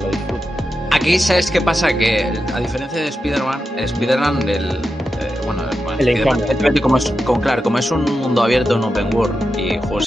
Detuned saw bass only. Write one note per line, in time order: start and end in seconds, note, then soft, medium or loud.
0.00 0.37 G#1 loud
0.42 0.96 D#1 medium
1.01 1.41 D#2 medium
1.47 1.84 G#1 loud
1.89 2.73 A#1 loud
3.23 3.33 C#2 medium
3.82 3.97 A#1 medium
3.95 4.08 A#2 loud
4.25 5.08 D#2 loud
5.13 5.67 A#1 medium
5.72 6.11 A#1 medium
6.18 6.32 D#1 loud
6.31 6.43 A#1 loud
6.47 6.57 A#1 medium
6.60 7.43 A#1 loud
7.94 8.04 C#2 medium
8.53 8.67 A#1 medium
8.66 8.78 A#2 loud
8.95 9.79 G#1 loud
9.83 10.05 D#1 medium